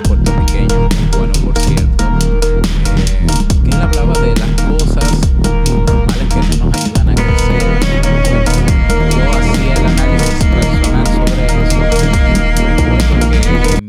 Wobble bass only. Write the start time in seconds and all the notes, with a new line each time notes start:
0.05 D#1
0.69 D#1
1.56 D#1
2.85 E1
3.50 D#1
4.15 D#1
5.01 D#1
5.87 D#1
6.95 D#1
7.60 D#1
8.46 D#1
9.76 E1
10.41 D#1
11.05 D#1
11.92 D#1
12.78 A#1
13.43 D#1